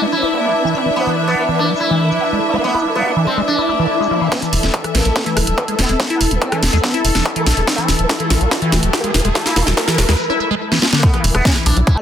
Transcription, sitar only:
0.12 E4
0.96 B3
1.28 B3
1.59 D4
1.80 E4
2.64 B3
2.95 B3
3.27 C4
3.48 D4
11.03 B3
11.35 B3
11.66 D4
11.87 E4

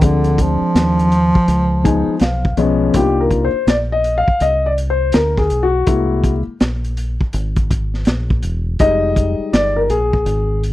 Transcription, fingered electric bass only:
0.02 D2
0.61 muted fingered electric bass stroke
0.75 D#2
1.35 muted fingered electric bass stroke
1.48 C#2
2.07 muted fingered electric bass stroke
2.21 B1
2.57 B1
2.94 C2
3.53 muted fingered electric bass stroke
3.67 A#1
4.27 muted fingered electric bass stroke
4.41 C2
5.15 D2
5.51 B1
5.87 C2
6.47 muted fingered electric bass stroke
6.61 A#1
7.34 G#1
8.07 A#1
8.43 E1
8.80 F1
9.40 muted fingered electric bass stroke
9.53 G1
9.90 A#1
10.26 G#1

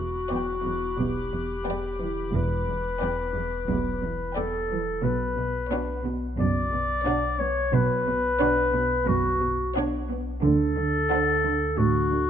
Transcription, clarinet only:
Already playing: F#4
0.98 G4
2.35 B4
4.36 A4
5.03 B4
6.39 D5
7.39 C#5
7.74 B4
9.07 F#4
10.43 A4
11.77 F#4

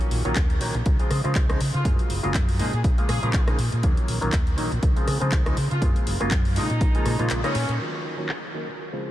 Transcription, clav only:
Already playing: D#3 F#3 A#3 C#4 F4
0.25 D#3 F#3 A#3 C#4 F4
0.61 D#3 F#3 A#3 C#4 D#4
0.99 C#3 F3 G#3 C4 F4
1.24 C#3 F3 G#3 C4 F4
1.49 C#3 F3 G#3 C4 D#4
1.85 C#3 F#3 G#3 A#3 F4
2.23 C#3 F#3 G#3 A#3 F4
2.59 C#3 F3 G#3 A#3 D#4
2.98 C#3 F3 G#3 A#3 F4
3.23 C#3 F3 G#3 A#3 F4
3.47 C#3 F3 G#3 A#3 D#4
3.83 D#3 F#3 A#3 C#4 F4
4.21 D#3 F#3 A#3 C#4 F4
4.57 D#3 F#3 A#3 C#4 D#4
4.96 C#3 F3 G#3 C4 F4
5.20 C#3 F3 G#3 C4 F4
5.46 C#3 F3 G#3 C4 D#4
5.81 C#3 F#3 G#3 A#3 F4
6.20 C#3 F#3 G#3 A#3 F4
6.56 C#3 F3 G#3 A#3 D#4
6.95 C#3 F3 G#3 A#3 F4
7.19 C#3 F3 G#3 A#3 F4
7.44 C#3 F3 G#3 A#3 D#4
7.79 D#3 F#3 A#3 C#4 F4
8.18 D#3 F#3 A#3 C#4 F4
8.54 D#3 F#3 A#3 C#4 D#4
8.93 C#3 F3 G#3 C4 F4

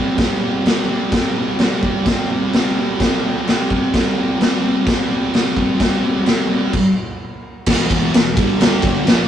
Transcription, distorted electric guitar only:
Already playing: C3 C4
0.00 G3
0.18 C3 G3 C4
0.42 G3 C4
0.65 C3 G3 C4
0.88 C3 G3 C4
1.14 C3 G3 C4
1.34 G3 C4
1.58 C3 G3 C4
1.82 G3 C4
2.08 C3 G3 C4
2.31 G3 C4
2.53 C3 G3 C4
2.76 C3 G3 C4
3.01 C3 G3 C4
3.23 G3 C4
3.46 C3 G3 C4
3.71 G3 C4
3.94 C3 G3 C4
4.17 G3 C4
4.37 C3 G3
4.42 C4
4.60 C3 G3 C4
4.85 C3 G3 C4
5.08 G3 C4
5.33 C3 G3 C4
5.57 G3 C4
5.78 C3 G3 C4
6.03 G3 C4
6.25 C3 G3 C4
6.49 C3 G3 C4
7.68 E2 B2 E3
8.15 E2 B2
8.37 G2 D3 G3
9.07 A#2 F3 A#3

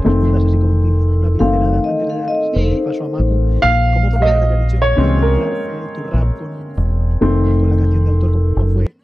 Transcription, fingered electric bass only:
0.06 F1
1.40 F#1
2.56 F1
3.19 A1
3.64 A#1
4.98 C2
6.14 A#1
6.77 E1
7.22 F1
8.56 F#1

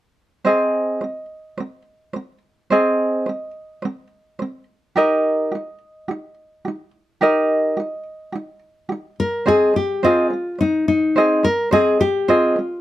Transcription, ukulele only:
0.45 C4 G#4 C5 D#5
1.01 C4 C5
1.58 C4 C5
2.13 C4 C5
2.70 C4 G#4 C5 D#5
3.26 C4 C5
3.82 C4 C5
4.39 C4 C5
4.96 D#4 G4 A#4 D#5
5.52 D#4 G4
6.08 D#4 G4
6.65 D#4 G4
7.21 D#4 G4 A#4 D#5
7.77 D#4 G4
8.32 D#4 G4
8.89 D#4 G4
9.46 C4 G#4 C5 D#5
9.74 C4 C5
10.03 C4 G#4 C5 D#5
10.30 C5
10.58 C4 C5
11.16 C4 G#4 C5 D#5
11.43 C4 C5
11.71 C4 G#4 C5 D#5
12.00 C4 C5
12.28 C4 G#4 C5 D#5
12.56 C5

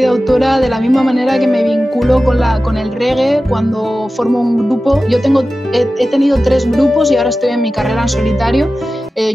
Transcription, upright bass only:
0.28 D2
0.62 D2
2.02 C2
3.09 G2
3.45 G2
4.92 G2
6.35 D2
7.78 C2

